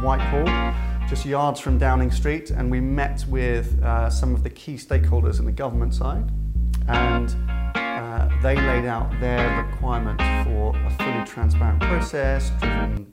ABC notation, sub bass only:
X:1
M:4/4
L:1/16
Q:"Swing 16ths" 1/4=74
K:Bbdor
V:1 name="Sub bass" clef=bass
B,,,2 B,,,4 z2 D,,2 B,,, z A,,,2 G,,,2 | A,,,2 C,,4 z2 E,,2 B,,, z B,,,2 A,,,2 | B,,,2 B,,,4 z2 D,,2 B,,, z A,,,2 G,,,2 | A,,,2 C,,4 z2 E,,2 B,,, z B,,,2 A,,,2 |]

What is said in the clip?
Whitehall, just yards from Downing Street, and we met with uh, some of the key stakeholders in the government side, and uh, they laid out their requirement for a fully transparent process, driven